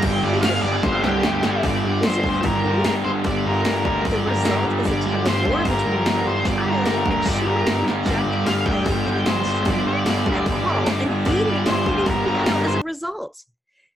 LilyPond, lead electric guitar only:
\new Staff \with { instrumentName = "Lead electric guitar" } { \time 4/4 \key g \minor \tempo 4 = 150 g''8 d''8 f''8 d''8 c''8 g'4. | d''4 c''4 bes'4 bes'8 c''8 | d''8 bes'4 bes'8 d''8 bes'4 r8 | d''4 c''4 bes'4 bes'8 c''8 |
d''8 bes'4 bes'8 d''8 bes'4 r8 | d''4 f''8 g''4. c''4 | d''8 d''2. r8 | d''4 c''4 bes'8 bes'8 bes'8 c''8 | }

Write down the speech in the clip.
Is it for her is it for you? The result is a tug of war between you and your child, and she might reject playing any instrument at all and hating or hating the piano as a result.